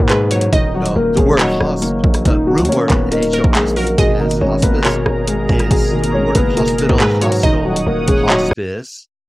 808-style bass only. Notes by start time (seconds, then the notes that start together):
0.00 G#2
0.53 D#1
0.96 D#1
1.17 D#1
1.61 D#1
1.82 F#1
2.04 A#1
2.25 D#1
2.58 D#2
2.90 D#1
3.44 A#1
3.98 G#1
4.41 G#1
4.63 G#1
5.06 G#1
5.49 G#1
5.71 G#1
6.35 F#1
6.89 G#2
7.43 D#1
7.87 D#1
8.08 D#1